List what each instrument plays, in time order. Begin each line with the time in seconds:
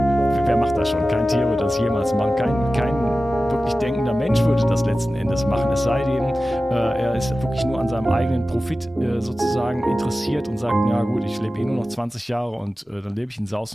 Already playing: grand piano C#2, bassoon F4
0.17 grand piano G#4 C#5 F5
0.47 grand piano G#4 C#5 F5
0.75 bassoon D#4, grand piano G#4 C#5 F5
1.03 grand piano G#4 C#5 F5
1.31 grand piano G#4 C#5 F5
1.59 bassoon C#4, grand piano G#4 C#5 F5
1.89 grand piano G#4 C#5 F5
2.02 bassoon C4
2.17 grand piano G#4 C#5 F5
2.45 grand piano C2, bassoon A#3
2.75 grand piano G#4 D#5 G#5
3.02 grand piano G#4 D#5 G#5
3.31 grand piano G#4 D#5 G#5
3.63 grand piano G#4 D#5 G#5
3.79 bassoon G#3
3.97 grand piano G#4 D#5 G#5
4.29 grand piano A#1, bassoon C#4
4.61 grand piano G4 C#5 A#5
4.93 grand piano G4 C#5 A#5
5.24 grand piano C2, bassoon C#4
5.56 grand piano F4 F5 G#5
5.88 grand piano F4 F5 G#5
6.19 bassoon C4, grand piano F4 F5 G#5
6.51 grand piano F4 F5 G#5
6.83 grand piano F4 F5 G#5
7.14 grand piano C2
7.45 grand piano G4 E5 G5
7.58 grand piano E4 E5
7.77 grand piano G4 E5 G5
8.05 grand piano F2 F4 C5 F5
8.52 grand piano C4 F4
8.96 grand piano G#3 C4 F4
9.39 grand piano C4 F4 G#4 G#5
9.83 grand piano G#3 C4 F4 A#4 A#5
10.27 grand piano C4 F4
10.69 grand piano G#2 C5 G#5 C6
11.15 grand piano C4 F4
11.57 grand piano G#3 C4 F4